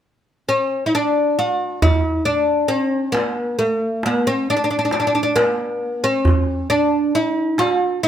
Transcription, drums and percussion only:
1.82 darbuka dum medium
3.15 darbuka tek medium
3.59 darbuka ka soft
4.03 darbuka tek medium
4.47 darbuka ka soft
4.91 darbuka tek medium
5.14 darbuka ka soft
5.37 darbuka tek medium
6.25 darbuka dum medium
7.58 darbuka tek medium
8.03 darbuka ka soft

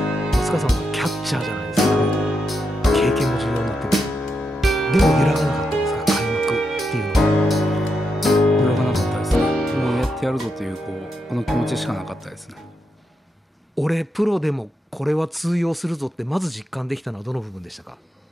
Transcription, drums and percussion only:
0.33 kick medium
0.33 ride soft
0.33 tambourine medium
0.69 kick loud
0.69 ride medium
0.69 tambourine medium
1.05 ride soft
1.05 tambourine medium
1.41 ride soft
1.77 snare loud
1.77 ride medium
1.77 tambourine medium
2.13 ride soft
2.48 ride soft
2.48 tambourine medium
2.84 kick loud
2.84 ride medium
2.84 tambourine medium
3.20 ride soft
3.20 tambourine medium
3.56 ride soft
3.92 snare loud
3.92 ride medium
3.92 tambourine medium
4.28 ride soft
4.63 kick medium
4.63 ride soft
4.63 tambourine medium
4.99 kick loud
4.99 ride medium
4.99 tambourine medium
5.36 ride soft
5.36 tambourine medium
5.72 ride soft
6.07 snare loud
6.07 ride medium
6.07 tambourine medium
6.43 ride soft
6.79 ride soft
6.79 tambourine medium
7.15 kick loud
7.15 ride medium
7.15 tambourine medium
7.51 ride soft
7.51 tambourine medium
7.87 ride soft
8.23 snare medium
8.23 tambourine medium
8.59 high tom medium
8.77 mid tom medium
8.95 mid tom loud
8.95 tambourine medium
9.31 kick medium
9.31 crash medium
9.67 closed hi-hat soft
10.03 kick medium
10.03 closed hi-hat medium
10.39 cross-stick loud
10.39 closed hi-hat medium
10.76 closed hi-hat soft
11.12 closed hi-hat medium
11.48 kick medium
11.48 closed hi-hat medium
11.85 closed hi-hat soft
12.20 closed hi-hat medium
12.56 cross-stick medium
12.56 closed hi-hat medium
12.93 closed hi-hat soft
13.29 closed hi-hat medium

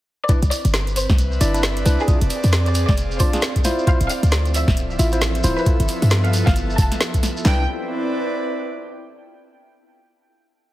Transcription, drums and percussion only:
0.29 kick loud
0.29 closed hi-hat medium
0.29 shekere medium
0.42 closed hi-hat medium
0.42 shekere soft
0.51 open hi-hat loud
0.51 shekere medium
0.65 closed hi-hat medium
0.65 shekere soft
0.74 snare loud
0.74 shekere medium
0.87 closed hi-hat soft
0.87 shekere soft
0.96 open hi-hat loud
0.96 shekere medium
1.09 kick loud
1.09 snare medium
1.09 shekere soft
1.18 closed hi-hat medium
1.18 shekere medium
1.32 shekere soft
1.41 open hi-hat loud
1.41 shekere medium
1.54 closed hi-hat medium
1.54 shekere soft
1.63 snare loud
1.63 shekere medium
1.77 closed hi-hat medium
1.77 shekere soft
1.86 snare soft
1.86 open hi-hat loud
1.86 shekere medium
2.00 shekere soft
2.08 kick loud
2.08 closed hi-hat medium
2.08 shekere medium
2.21 closed hi-hat medium
2.21 shekere soft
2.30 open hi-hat loud
2.30 shekere medium
2.43 open hi-hat medium
2.43 shekere soft
2.52 snare loud
2.52 shekere medium
2.66 closed hi-hat soft
2.66 shekere soft
2.74 open hi-hat loud
2.74 shekere loud
2.88 kick loud
2.88 snare medium
2.88 shekere soft
2.97 closed hi-hat medium
2.97 shekere medium
3.11 shekere soft
3.19 kick loud
3.19 open hi-hat loud
3.19 shekere medium
3.33 snare soft
3.33 closed hi-hat medium
3.33 shekere soft
3.41 snare loud
3.41 shekere soft
3.56 kick medium
3.56 closed hi-hat medium
3.56 shekere soft
3.64 snare soft
3.64 open hi-hat loud
3.64 shekere loud
3.79 shekere soft
3.87 kick loud
3.87 closed hi-hat medium
3.87 shekere medium
4.00 closed hi-hat medium
4.00 shekere soft
4.09 open hi-hat loud
4.09 shekere loud
4.23 closed hi-hat medium
4.23 shekere soft
4.31 snare loud
4.31 shekere medium
4.45 closed hi-hat soft
4.45 shekere soft
4.54 open hi-hat loud
4.54 shekere medium
4.68 kick loud
4.68 snare medium
4.68 shekere soft
4.77 closed hi-hat medium
4.77 shekere medium
4.90 shekere soft
4.99 open hi-hat loud
4.99 shekere loud
5.12 closed hi-hat medium
5.12 shekere soft
5.21 snare loud
5.21 shekere medium
5.35 closed hi-hat medium
5.35 shekere soft
5.44 snare soft
5.44 open hi-hat loud
5.44 shekere medium
5.57 shekere soft
5.66 kick loud
5.66 closed hi-hat medium
5.66 shekere medium
5.80 closed hi-hat medium
5.80 shekere soft
5.88 open hi-hat medium
5.88 shekere medium
6.02 open hi-hat medium
6.02 shekere soft
6.10 snare loud
6.10 shekere medium
6.25 closed hi-hat soft
6.25 shekere soft
6.33 open hi-hat loud
6.33 shekere loud
6.47 kick loud
6.47 snare medium
6.47 shekere soft
6.56 closed hi-hat medium
6.56 shekere medium
6.70 shekere soft
6.78 kick loud
6.78 open hi-hat loud
6.78 shekere medium
6.92 snare soft
6.92 closed hi-hat medium
6.92 shekere soft
7.01 snare loud
7.01 shekere medium
7.14 kick medium
7.14 closed hi-hat medium
7.14 shekere soft
7.23 snare soft
7.23 open hi-hat loud
7.23 shekere medium
7.37 shekere soft
7.45 snare loud
7.45 clap medium

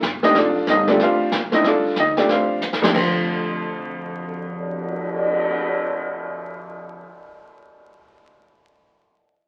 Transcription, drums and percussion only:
0.02 kick soft
0.02 snare medium
0.02 hi-hat pedal medium
0.23 snare soft
0.35 brush sweep soft
0.35 kick soft
0.35 snare soft
0.67 kick soft
0.67 snare soft
0.67 hi-hat pedal medium
0.87 snare soft
0.99 brush sweep soft
0.99 kick soft
0.99 snare soft
1.32 kick soft
1.32 snare medium
1.32 hi-hat pedal medium
1.52 snare soft
1.64 brush sweep soft
1.64 kick soft
1.64 snare soft
1.96 kick soft
1.96 snare soft
1.96 hi-hat pedal soft
2.17 snare medium
2.29 brush sweep soft
2.29 kick soft
2.29 snare soft
2.62 hi-hat pedal medium
2.73 snare medium
2.83 snare medium
2.94 kick medium
2.94 crash medium
3.15 cymbal swell soft

